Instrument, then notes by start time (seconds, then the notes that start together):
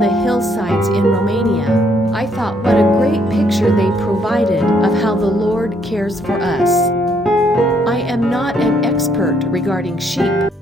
nylon-string guitar
Already playing: G#2 F3 G#3 D#4 F4
0.68 G2 G4
1.04 A#4
1.36 A#3
1.66 A2
2.32 G2
2.64 F#2 G#3 E4 G#4
3.32 G#3
3.63 G#2 A#4
4.28 F#2
4.60 F2 F3 G#3 D#4 G#4
6.24 F3
6.29 G4
6.59 F4
7.26 G#4
7.54 C3 A#4
8.22 C#3
8.54 D3 F3 C4 D4 A4
9.21 C4
10.17 F3 G4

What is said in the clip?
the hillsides in Romania, I thought what a great picture they provided of how the Lord cares for us. I am not an expert regarding sheep,